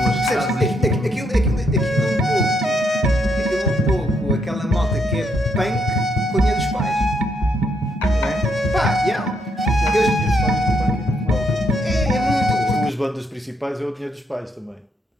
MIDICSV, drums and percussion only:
0, 0, Header, 1, 3, 480
1, 0, Start_track
1, 0, Tempo, 425230
1, 1514, Time_signature, 4, 2, 24, 8
1, 3428, Tempo, 418410
1, 7268, Tempo, 410678
1, 11588, Tempo, 403497
1, 14933, End_track
2, 0, Start_track
2, 0, Title_t, "Taiko and cinematic ensemble drums"
2, 70, Note_on_c, 9, 45, 103
2, 72, Note_on_c, 9, 48, 73
2, 76, Note_on_c, 9, 47, 94
2, 183, Note_off_c, 9, 45, 0
2, 185, Note_off_c, 9, 48, 0
2, 188, Note_off_c, 9, 47, 0
2, 312, Note_on_c, 9, 48, 55
2, 314, Note_on_c, 9, 37, 71
2, 425, Note_off_c, 9, 48, 0
2, 427, Note_off_c, 9, 37, 0
2, 455, Note_on_c, 9, 48, 48
2, 552, Note_off_c, 9, 48, 0
2, 552, Note_on_c, 9, 48, 72
2, 665, Note_off_c, 9, 48, 0
2, 695, Note_on_c, 9, 45, 102
2, 696, Note_on_c, 9, 47, 95
2, 792, Note_on_c, 9, 48, 58
2, 808, Note_off_c, 9, 45, 0
2, 808, Note_off_c, 9, 47, 0
2, 905, Note_off_c, 9, 48, 0
2, 933, Note_on_c, 9, 48, 54
2, 936, Note_on_c, 9, 47, 110
2, 937, Note_on_c, 9, 45, 98
2, 1028, Note_off_c, 9, 45, 0
2, 1028, Note_on_c, 9, 45, 105
2, 1031, Note_off_c, 9, 48, 0
2, 1031, Note_on_c, 9, 48, 60
2, 1032, Note_off_c, 9, 47, 0
2, 1032, Note_on_c, 9, 47, 95
2, 1141, Note_off_c, 9, 45, 0
2, 1144, Note_off_c, 9, 48, 0
2, 1145, Note_off_c, 9, 47, 0
2, 1274, Note_on_c, 9, 48, 49
2, 1387, Note_off_c, 9, 48, 0
2, 1421, Note_on_c, 9, 48, 49
2, 1513, Note_on_c, 9, 41, 104
2, 1519, Note_off_c, 9, 48, 0
2, 1519, Note_on_c, 9, 48, 66
2, 1626, Note_off_c, 9, 41, 0
2, 1632, Note_off_c, 9, 48, 0
2, 1655, Note_on_c, 9, 45, 102
2, 1659, Note_on_c, 9, 47, 102
2, 1756, Note_on_c, 9, 48, 49
2, 1758, Note_on_c, 9, 41, 76
2, 1768, Note_off_c, 9, 45, 0
2, 1771, Note_off_c, 9, 47, 0
2, 1869, Note_off_c, 9, 48, 0
2, 1870, Note_off_c, 9, 41, 0
2, 1892, Note_on_c, 9, 45, 94
2, 1894, Note_on_c, 9, 47, 86
2, 1896, Note_on_c, 9, 48, 47
2, 1987, Note_off_c, 9, 47, 0
2, 1987, Note_on_c, 9, 47, 102
2, 1992, Note_off_c, 9, 45, 0
2, 1992, Note_on_c, 9, 45, 103
2, 1994, Note_off_c, 9, 48, 0
2, 1994, Note_on_c, 9, 48, 63
2, 2100, Note_off_c, 9, 47, 0
2, 2105, Note_off_c, 9, 45, 0
2, 2107, Note_off_c, 9, 48, 0
2, 2232, Note_on_c, 9, 45, 96
2, 2232, Note_on_c, 9, 48, 51
2, 2234, Note_on_c, 9, 47, 88
2, 2345, Note_off_c, 9, 45, 0
2, 2345, Note_off_c, 9, 48, 0
2, 2347, Note_off_c, 9, 47, 0
2, 2379, Note_on_c, 9, 48, 50
2, 2468, Note_off_c, 9, 48, 0
2, 2468, Note_on_c, 9, 48, 66
2, 2471, Note_on_c, 9, 45, 93
2, 2471, Note_on_c, 9, 47, 95
2, 2581, Note_off_c, 9, 48, 0
2, 2584, Note_off_c, 9, 45, 0
2, 2584, Note_off_c, 9, 47, 0
2, 2703, Note_on_c, 9, 47, 96
2, 2708, Note_on_c, 9, 45, 96
2, 2708, Note_on_c, 9, 48, 58
2, 2816, Note_off_c, 9, 47, 0
2, 2821, Note_off_c, 9, 45, 0
2, 2821, Note_off_c, 9, 48, 0
2, 2852, Note_on_c, 9, 48, 52
2, 2948, Note_off_c, 9, 48, 0
2, 2948, Note_on_c, 9, 48, 64
2, 3061, Note_off_c, 9, 48, 0
2, 3185, Note_on_c, 9, 48, 48
2, 3298, Note_off_c, 9, 48, 0
2, 3328, Note_on_c, 9, 48, 54
2, 3423, Note_off_c, 9, 48, 0
2, 3423, Note_on_c, 9, 48, 70
2, 3424, Note_on_c, 9, 45, 99
2, 3427, Note_on_c, 9, 41, 94
2, 3428, Note_on_c, 9, 47, 96
2, 3538, Note_off_c, 9, 45, 0
2, 3538, Note_off_c, 9, 48, 0
2, 3542, Note_off_c, 9, 41, 0
2, 3542, Note_off_c, 9, 47, 0
2, 3667, Note_on_c, 9, 41, 74
2, 3669, Note_on_c, 9, 48, 53
2, 3782, Note_off_c, 9, 41, 0
2, 3784, Note_off_c, 9, 48, 0
2, 3815, Note_on_c, 9, 48, 58
2, 3906, Note_off_c, 9, 48, 0
2, 3906, Note_on_c, 9, 48, 69
2, 4020, Note_off_c, 9, 48, 0
2, 4144, Note_on_c, 9, 45, 100
2, 4148, Note_on_c, 9, 48, 50
2, 4153, Note_on_c, 9, 47, 91
2, 4258, Note_off_c, 9, 45, 0
2, 4263, Note_off_c, 9, 48, 0
2, 4267, Note_off_c, 9, 47, 0
2, 4286, Note_on_c, 9, 45, 101
2, 4290, Note_on_c, 9, 48, 46
2, 4294, Note_on_c, 9, 47, 98
2, 4386, Note_off_c, 9, 47, 0
2, 4386, Note_on_c, 9, 47, 91
2, 4388, Note_off_c, 9, 48, 0
2, 4388, Note_on_c, 9, 48, 76
2, 4390, Note_off_c, 9, 45, 0
2, 4390, Note_on_c, 9, 45, 89
2, 4391, Note_on_c, 9, 41, 75
2, 4501, Note_off_c, 9, 47, 0
2, 4503, Note_off_c, 9, 48, 0
2, 4504, Note_off_c, 9, 45, 0
2, 4506, Note_off_c, 9, 41, 0
2, 4626, Note_on_c, 9, 47, 95
2, 4629, Note_on_c, 9, 45, 89
2, 4633, Note_on_c, 9, 48, 63
2, 4741, Note_off_c, 9, 47, 0
2, 4744, Note_off_c, 9, 45, 0
2, 4748, Note_off_c, 9, 48, 0
2, 4778, Note_on_c, 9, 48, 51
2, 4868, Note_on_c, 9, 45, 93
2, 4870, Note_on_c, 9, 47, 88
2, 4871, Note_off_c, 9, 48, 0
2, 4871, Note_on_c, 9, 48, 77
2, 4982, Note_off_c, 9, 45, 0
2, 4984, Note_off_c, 9, 47, 0
2, 4986, Note_off_c, 9, 48, 0
2, 5118, Note_on_c, 9, 48, 58
2, 5232, Note_off_c, 9, 48, 0
2, 5255, Note_on_c, 9, 48, 58
2, 5344, Note_on_c, 9, 45, 79
2, 5349, Note_on_c, 9, 41, 92
2, 5355, Note_off_c, 9, 48, 0
2, 5355, Note_on_c, 9, 48, 54
2, 5458, Note_off_c, 9, 45, 0
2, 5464, Note_off_c, 9, 41, 0
2, 5470, Note_off_c, 9, 48, 0
2, 5581, Note_on_c, 9, 45, 89
2, 5595, Note_on_c, 9, 48, 40
2, 5696, Note_off_c, 9, 45, 0
2, 5710, Note_off_c, 9, 48, 0
2, 5733, Note_on_c, 9, 48, 37
2, 5820, Note_on_c, 9, 45, 86
2, 5823, Note_off_c, 9, 48, 0
2, 5823, Note_on_c, 9, 48, 56
2, 5935, Note_off_c, 9, 45, 0
2, 5938, Note_off_c, 9, 48, 0
2, 6060, Note_on_c, 9, 45, 62
2, 6067, Note_on_c, 9, 48, 42
2, 6075, Note_on_c, 9, 41, 63
2, 6175, Note_off_c, 9, 45, 0
2, 6182, Note_off_c, 9, 48, 0
2, 6189, Note_off_c, 9, 41, 0
2, 6204, Note_on_c, 9, 45, 65
2, 6299, Note_off_c, 9, 45, 0
2, 6299, Note_on_c, 9, 45, 87
2, 6310, Note_on_c, 9, 48, 59
2, 6414, Note_off_c, 9, 45, 0
2, 6424, Note_off_c, 9, 48, 0
2, 6541, Note_on_c, 9, 45, 65
2, 6549, Note_on_c, 9, 48, 47
2, 6655, Note_off_c, 9, 45, 0
2, 6664, Note_off_c, 9, 48, 0
2, 6684, Note_on_c, 9, 45, 68
2, 6691, Note_on_c, 9, 48, 47
2, 6776, Note_off_c, 9, 45, 0
2, 6776, Note_on_c, 9, 45, 82
2, 6785, Note_off_c, 9, 48, 0
2, 6785, Note_on_c, 9, 48, 60
2, 6891, Note_off_c, 9, 45, 0
2, 6900, Note_off_c, 9, 48, 0
2, 7014, Note_on_c, 9, 45, 82
2, 7026, Note_on_c, 9, 48, 48
2, 7129, Note_off_c, 9, 45, 0
2, 7140, Note_off_c, 9, 48, 0
2, 7170, Note_on_c, 9, 48, 45
2, 7262, Note_on_c, 9, 47, 93
2, 7265, Note_on_c, 9, 41, 94
2, 7271, Note_off_c, 9, 48, 0
2, 7271, Note_on_c, 9, 48, 62
2, 7379, Note_off_c, 9, 47, 0
2, 7382, Note_off_c, 9, 41, 0
2, 7388, Note_off_c, 9, 48, 0
2, 7500, Note_on_c, 9, 47, 86
2, 7509, Note_on_c, 9, 48, 51
2, 7617, Note_off_c, 9, 47, 0
2, 7625, Note_off_c, 9, 48, 0
2, 7651, Note_on_c, 9, 48, 49
2, 7748, Note_on_c, 9, 47, 82
2, 7751, Note_off_c, 9, 48, 0
2, 7751, Note_on_c, 9, 48, 62
2, 7865, Note_off_c, 9, 47, 0
2, 7867, Note_off_c, 9, 48, 0
2, 7987, Note_on_c, 9, 47, 54
2, 7991, Note_on_c, 9, 41, 64
2, 7993, Note_on_c, 9, 48, 46
2, 8104, Note_off_c, 9, 47, 0
2, 8107, Note_off_c, 9, 41, 0
2, 8109, Note_off_c, 9, 48, 0
2, 8136, Note_on_c, 9, 47, 67
2, 8228, Note_off_c, 9, 47, 0
2, 8228, Note_on_c, 9, 47, 84
2, 8237, Note_on_c, 9, 48, 58
2, 8345, Note_off_c, 9, 47, 0
2, 8354, Note_off_c, 9, 48, 0
2, 8473, Note_on_c, 9, 41, 59
2, 8474, Note_on_c, 9, 47, 60
2, 8590, Note_off_c, 9, 41, 0
2, 8591, Note_off_c, 9, 47, 0
2, 8618, Note_on_c, 9, 47, 70
2, 8623, Note_on_c, 9, 48, 48
2, 8711, Note_off_c, 9, 47, 0
2, 8711, Note_on_c, 9, 47, 86
2, 8720, Note_off_c, 9, 48, 0
2, 8720, Note_on_c, 9, 48, 60
2, 8828, Note_off_c, 9, 47, 0
2, 8837, Note_off_c, 9, 48, 0
2, 8949, Note_on_c, 9, 47, 79
2, 8963, Note_on_c, 9, 48, 38
2, 9065, Note_off_c, 9, 47, 0
2, 9079, Note_off_c, 9, 48, 0
2, 9108, Note_on_c, 9, 48, 40
2, 9183, Note_on_c, 9, 37, 65
2, 9196, Note_on_c, 9, 41, 85
2, 9212, Note_off_c, 9, 48, 0
2, 9212, Note_on_c, 9, 48, 57
2, 9300, Note_off_c, 9, 37, 0
2, 9313, Note_off_c, 9, 41, 0
2, 9329, Note_off_c, 9, 48, 0
2, 9424, Note_on_c, 9, 37, 69
2, 9444, Note_on_c, 9, 48, 45
2, 9540, Note_off_c, 9, 37, 0
2, 9560, Note_off_c, 9, 48, 0
2, 9589, Note_on_c, 9, 48, 45
2, 9662, Note_on_c, 9, 45, 92
2, 9685, Note_off_c, 9, 48, 0
2, 9685, Note_on_c, 9, 48, 60
2, 9779, Note_off_c, 9, 45, 0
2, 9802, Note_off_c, 9, 48, 0
2, 9906, Note_on_c, 9, 45, 62
2, 9915, Note_on_c, 9, 41, 69
2, 9918, Note_on_c, 9, 48, 49
2, 10023, Note_off_c, 9, 45, 0
2, 10032, Note_off_c, 9, 41, 0
2, 10035, Note_off_c, 9, 48, 0
2, 10053, Note_on_c, 9, 45, 64
2, 10146, Note_off_c, 9, 45, 0
2, 10146, Note_on_c, 9, 45, 90
2, 10162, Note_on_c, 9, 48, 60
2, 10263, Note_off_c, 9, 45, 0
2, 10279, Note_off_c, 9, 48, 0
2, 10396, Note_on_c, 9, 48, 52
2, 10513, Note_off_c, 9, 48, 0
2, 10540, Note_on_c, 9, 48, 52
2, 10634, Note_off_c, 9, 48, 0
2, 10634, Note_on_c, 9, 48, 66
2, 10751, Note_off_c, 9, 48, 0
2, 10871, Note_on_c, 9, 48, 49
2, 10987, Note_off_c, 9, 48, 0
2, 11010, Note_on_c, 9, 48, 53
2, 11099, Note_on_c, 9, 45, 85
2, 11111, Note_on_c, 9, 41, 87
2, 11115, Note_off_c, 9, 48, 0
2, 11115, Note_on_c, 9, 47, 90
2, 11115, Note_on_c, 9, 48, 72
2, 11216, Note_off_c, 9, 45, 0
2, 11228, Note_off_c, 9, 41, 0
2, 11231, Note_off_c, 9, 47, 0
2, 11232, Note_off_c, 9, 48, 0
2, 11340, Note_on_c, 9, 37, 65
2, 11346, Note_off_c, 9, 37, 0
2, 11346, Note_on_c, 9, 37, 66
2, 11352, Note_on_c, 9, 48, 50
2, 11463, Note_off_c, 9, 37, 0
2, 11469, Note_off_c, 9, 48, 0
2, 11488, Note_on_c, 9, 48, 54
2, 11575, Note_on_c, 9, 45, 66
2, 11583, Note_off_c, 9, 48, 0
2, 11583, Note_on_c, 9, 48, 75
2, 11584, Note_on_c, 9, 47, 63
2, 11694, Note_off_c, 9, 45, 0
2, 11702, Note_off_c, 9, 48, 0
2, 11703, Note_off_c, 9, 47, 0
2, 11716, Note_on_c, 9, 45, 72
2, 11730, Note_on_c, 9, 47, 61
2, 11810, Note_off_c, 9, 45, 0
2, 11810, Note_on_c, 9, 45, 70
2, 11827, Note_on_c, 9, 41, 68
2, 11827, Note_on_c, 9, 48, 46
2, 11828, Note_off_c, 9, 47, 0
2, 11828, Note_on_c, 9, 47, 65
2, 11929, Note_off_c, 9, 45, 0
2, 11946, Note_off_c, 9, 41, 0
2, 11946, Note_off_c, 9, 48, 0
2, 11947, Note_off_c, 9, 47, 0
2, 11958, Note_on_c, 9, 45, 65
2, 11968, Note_on_c, 9, 47, 70
2, 11969, Note_on_c, 9, 48, 42
2, 12055, Note_off_c, 9, 45, 0
2, 12055, Note_off_c, 9, 48, 0
2, 12055, Note_on_c, 9, 45, 80
2, 12055, Note_on_c, 9, 48, 72
2, 12061, Note_off_c, 9, 47, 0
2, 12061, Note_on_c, 9, 47, 89
2, 12174, Note_off_c, 9, 45, 0
2, 12174, Note_off_c, 9, 48, 0
2, 12180, Note_off_c, 9, 47, 0
2, 12295, Note_on_c, 9, 45, 92
2, 12300, Note_on_c, 9, 48, 58
2, 12302, Note_on_c, 9, 47, 85
2, 12310, Note_on_c, 9, 41, 66
2, 12414, Note_off_c, 9, 45, 0
2, 12419, Note_off_c, 9, 48, 0
2, 12421, Note_off_c, 9, 47, 0
2, 12429, Note_off_c, 9, 41, 0
2, 12443, Note_on_c, 9, 48, 57
2, 12536, Note_off_c, 9, 48, 0
2, 12536, Note_on_c, 9, 48, 72
2, 12539, Note_on_c, 9, 47, 101
2, 12540, Note_on_c, 9, 45, 91
2, 12655, Note_off_c, 9, 48, 0
2, 12658, Note_off_c, 9, 47, 0
2, 12659, Note_off_c, 9, 45, 0
2, 12778, Note_on_c, 9, 45, 90
2, 12781, Note_on_c, 9, 48, 56
2, 12782, Note_on_c, 9, 47, 87
2, 12897, Note_off_c, 9, 45, 0
2, 12900, Note_off_c, 9, 48, 0
2, 12901, Note_off_c, 9, 47, 0
2, 12927, Note_on_c, 9, 48, 54
2, 13019, Note_on_c, 9, 45, 92
2, 13028, Note_on_c, 9, 41, 90
2, 13029, Note_off_c, 9, 48, 0
2, 13029, Note_on_c, 9, 48, 71
2, 13138, Note_off_c, 9, 45, 0
2, 13147, Note_off_c, 9, 41, 0
2, 13148, Note_off_c, 9, 48, 0
2, 13258, Note_on_c, 9, 45, 94
2, 13269, Note_on_c, 9, 48, 52
2, 13377, Note_off_c, 9, 45, 0
2, 13388, Note_off_c, 9, 48, 0
2, 13404, Note_on_c, 9, 48, 55
2, 13498, Note_on_c, 9, 45, 105
2, 13501, Note_off_c, 9, 48, 0
2, 13501, Note_on_c, 9, 48, 75
2, 13617, Note_off_c, 9, 45, 0
2, 13620, Note_off_c, 9, 48, 0
2, 13743, Note_on_c, 9, 45, 62
2, 13745, Note_on_c, 9, 48, 56
2, 13753, Note_on_c, 9, 41, 68
2, 13862, Note_off_c, 9, 45, 0
2, 13864, Note_off_c, 9, 48, 0
2, 13872, Note_off_c, 9, 41, 0
2, 13886, Note_on_c, 9, 45, 74
2, 13978, Note_off_c, 9, 45, 0
2, 13978, Note_on_c, 9, 45, 87
2, 13986, Note_on_c, 9, 48, 71
2, 14097, Note_off_c, 9, 45, 0
2, 14105, Note_off_c, 9, 48, 0
2, 14215, Note_on_c, 9, 45, 64
2, 14224, Note_on_c, 9, 48, 59
2, 14334, Note_off_c, 9, 45, 0
2, 14343, Note_off_c, 9, 48, 0
2, 14358, Note_on_c, 9, 45, 65
2, 14364, Note_on_c, 9, 48, 58
2, 14451, Note_off_c, 9, 45, 0
2, 14451, Note_on_c, 9, 45, 98
2, 14460, Note_off_c, 9, 48, 0
2, 14460, Note_on_c, 9, 48, 70
2, 14570, Note_off_c, 9, 45, 0
2, 14578, Note_off_c, 9, 48, 0
2, 14694, Note_on_c, 9, 45, 79
2, 14698, Note_on_c, 9, 48, 56
2, 14813, Note_off_c, 9, 45, 0
2, 14817, Note_off_c, 9, 48, 0
2, 14839, Note_on_c, 9, 48, 59
2, 14933, Note_off_c, 9, 48, 0
2, 14933, End_track
3, 0, Start_track
3, 0, Title_t, "Drums"
3, 71, Note_on_c, 9, 76, 40
3, 184, Note_off_c, 9, 76, 0
3, 557, Note_on_c, 9, 76, 57
3, 670, Note_off_c, 9, 76, 0
3, 1037, Note_on_c, 9, 76, 39
3, 1150, Note_off_c, 9, 76, 0
3, 1518, Note_on_c, 9, 76, 47
3, 1631, Note_off_c, 9, 76, 0
3, 2000, Note_on_c, 9, 76, 44
3, 2113, Note_off_c, 9, 76, 0
3, 2474, Note_on_c, 9, 76, 53
3, 2587, Note_off_c, 9, 76, 0
3, 2953, Note_on_c, 9, 76, 39
3, 3066, Note_off_c, 9, 76, 0
3, 3438, Note_on_c, 9, 76, 54
3, 3553, Note_off_c, 9, 76, 0
3, 3915, Note_on_c, 9, 76, 41
3, 4029, Note_off_c, 9, 76, 0
3, 4160, Note_on_c, 9, 76, 35
3, 4275, Note_off_c, 9, 76, 0
3, 4403, Note_on_c, 9, 76, 52
3, 4518, Note_off_c, 9, 76, 0
3, 4883, Note_on_c, 9, 76, 39
3, 4998, Note_off_c, 9, 76, 0
3, 5360, Note_on_c, 9, 76, 42
3, 5475, Note_off_c, 9, 76, 0
3, 5842, Note_on_c, 9, 76, 35
3, 5957, Note_off_c, 9, 76, 0
3, 6323, Note_on_c, 9, 76, 41
3, 6438, Note_off_c, 9, 76, 0
3, 6802, Note_on_c, 9, 76, 34
3, 6917, Note_off_c, 9, 76, 0
3, 7271, Note_on_c, 9, 76, 48
3, 7388, Note_off_c, 9, 76, 0
3, 7753, Note_on_c, 9, 76, 39
3, 7870, Note_off_c, 9, 76, 0
3, 8234, Note_on_c, 9, 76, 45
3, 8351, Note_off_c, 9, 76, 0
3, 8721, Note_on_c, 9, 76, 38
3, 8838, Note_off_c, 9, 76, 0
3, 9201, Note_on_c, 9, 76, 46
3, 9317, Note_off_c, 9, 76, 0
3, 9684, Note_on_c, 9, 76, 40
3, 9801, Note_off_c, 9, 76, 0
3, 10166, Note_on_c, 9, 76, 50
3, 10283, Note_off_c, 9, 76, 0
3, 10639, Note_on_c, 9, 76, 43
3, 10756, Note_off_c, 9, 76, 0
3, 11115, Note_on_c, 9, 76, 55
3, 11232, Note_off_c, 9, 76, 0
3, 11589, Note_on_c, 9, 76, 41
3, 11708, Note_off_c, 9, 76, 0
3, 12071, Note_on_c, 9, 76, 52
3, 12190, Note_off_c, 9, 76, 0
3, 12555, Note_on_c, 9, 76, 38
3, 12674, Note_off_c, 9, 76, 0
3, 13031, Note_on_c, 9, 76, 44
3, 13150, Note_off_c, 9, 76, 0
3, 13515, Note_on_c, 9, 76, 41
3, 13634, Note_off_c, 9, 76, 0
3, 13992, Note_on_c, 9, 76, 51
3, 14111, Note_off_c, 9, 76, 0
3, 14475, Note_on_c, 9, 76, 39
3, 14594, Note_off_c, 9, 76, 0
3, 14933, End_track
0, 0, End_of_file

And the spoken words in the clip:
boas Percebes? casas. Aqu- Aquilo, aquilo, aquilo é um pouco. Aquilo é um pouco aquela malta que é punk com o dinheiro dos pais. Yeah. Não é? Pá, já. Que é um Eu- bocadinho a história do punk em Portugal. É, é muito. As porque- duas bandas principais é o dinheiro dos pais também.